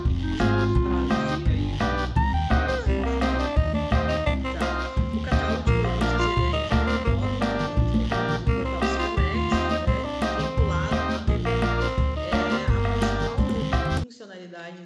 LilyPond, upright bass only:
\new Staff \with { instrumentName = "Upright bass" } { \clef bass \time 4/4 \key c \minor \tempo 4 = 171 f,,4 aes,,4 c,4 d,4 | g,,4 b,,4 c,8 ees,8 d,8 c,8 | c,2 ees,4 ees,4 | c,2 ees,4 ees,4 |
bes,,2 d,4 d,4 | g,,2 bes,,4 bes,,4 | c,2 ees,4 ees,4 | c,2 ees,4 ees,4 |
bes,,2 d,4 d,4 | g,,2 c,8 c,8 d,8 e,8 | }